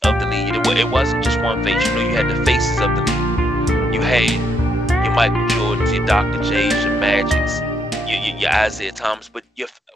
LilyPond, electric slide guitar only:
\new Staff \with { instrumentName = "Electric slide guitar" } { \time 4/4 \key bes \major \tempo 4 = 99 g'8. f'8. a'8 bes'8. c''8. bes'8 | a'8 g'8 f'8 f'8 a'4. r8 | g'8. f'8. a'8 bes'8. c''16 d''4 | ees''2. r4 | }